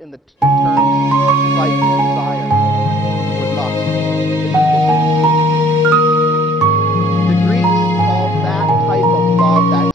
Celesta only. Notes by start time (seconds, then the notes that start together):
0.42 G#5
0.77 A#5
1.11 C6
1.28 C#6
1.82 A#5
1.99 G#5
2.51 G#5
4.54 F#5
4.89 G#5
5.24 A#5
5.85 F6
5.92 D#6
6.61 C#6
7.64 A#5
7.99 G#5
8.60 A#5
8.69 G#5
9.03 A#5
9.39 C6
9.56 C#6